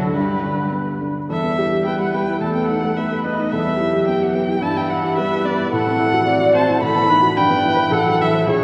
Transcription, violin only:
Already playing: F#4
0.15 G4
1.31 E5
1.86 G5
2.01 F#5
2.14 G5
2.41 A5
2.55 G5
2.68 F#5
2.97 E5
3.24 D#5
3.52 E5
4.07 G5
4.23 F#5
4.35 G5
4.62 A5
4.77 G5
4.90 F#5
5.17 E5
5.46 D5
5.73 F#5
6.56 A5
6.83 B5
7.37 G5
7.94 F#5
8.22 E5
8.49 C#5

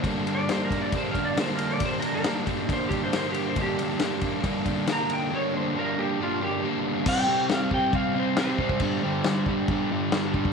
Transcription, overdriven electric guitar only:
0.03 G2 D3 G3 A#3 D4
0.26 G3 A#3 D4
0.49 D3 G3 A#3 D4
0.71 G3 A#3 D4
0.93 G2 D3 G3 A#3 D4
1.15 G3 A#3 D4
1.37 D3 G3 A#3 D4
1.81 G2 D3 G3 A#3 D4
2.03 G3 A#3 D4
2.24 D3 G3 A#3 D4
2.46 G3 A#3 D4
2.67 G2 D3 G3 A#3 D4
2.89 G3 A#3 D4
3.12 D3 G3 A#3 D4
3.57 G2 D3 G3 A#3 D4
3.79 G3 A#3 D4
4.01 D3 G3 A#3 D4
4.22 G3 A#3 D4
4.43 G2 D3 G3 A#3 D4
4.65 G3 A#3 D4
4.87 D3 G3 A#3 D4
5.31 G2 D3 G3 A#3 D4
5.53 G3 A#3 D4
5.76 D3 G3 A#3 D4
5.96 G3 A#3 D4
6.20 G2 D3 G3 A#3 D4
6.41 G3 A#3 D4
6.62 D3 G3 A#3 D4
7.06 C3 G3 C4
7.28 C3 G3 C4
7.50 C3 G3 C4
7.72 C3 G3 C4
7.92 C3 G3 C4
8.14 C3 G3 C4
8.36 C3 G3 C4
8.59 C3 G3 C4
8.81 G2 D3 G3
9.03 G2 D3 G3
9.25 G2 D3 G3
9.47 G2 D3 G3
9.70 G2 D3 G3
9.91 G2 D3 G3
10.13 G2 D3 G3
10.34 G2 D3 G3

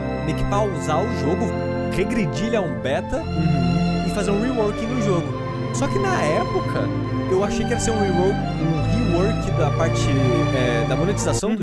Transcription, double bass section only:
Already playing: C2
0.73 F1
3.19 F1
4.60 G1
5.30 A1
7.41 G1
8.78 A1
9.47 A#1
10.82 A1

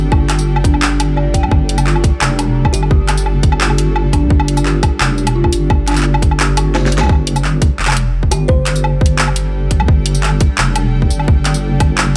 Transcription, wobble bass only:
Already playing: G1
1.43 D2
1.51 G1
2.21 F1
2.74 G1
4.22 D2
4.30 G1
5.00 F1
5.53 G1
7.01 D2
7.09 G1
7.79 F1
8.32 G1
9.80 D2
9.88 G1
10.58 F1
11.11 G1

